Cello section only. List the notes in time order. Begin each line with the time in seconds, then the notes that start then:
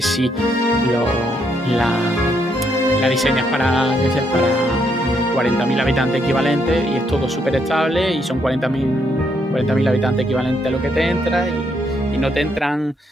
0.36 A#3
1.06 G#3
1.40 F3
2.54 C4
3.24 A#3
3.60 G#3
4.32 C4
4.69 A#3
5.46 G#3
5.85 F3
6.67 G#3
7.08 G3
9.58 G#2
10.68 D#2
11.74 C#3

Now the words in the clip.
si lo, la, la diseñas para, yo sé, para mm, 40.000 habitantes equivalentes y es todo súper estable y son 40.000 40.000 habitantes equivalentes a lo que te entra y, y no te entran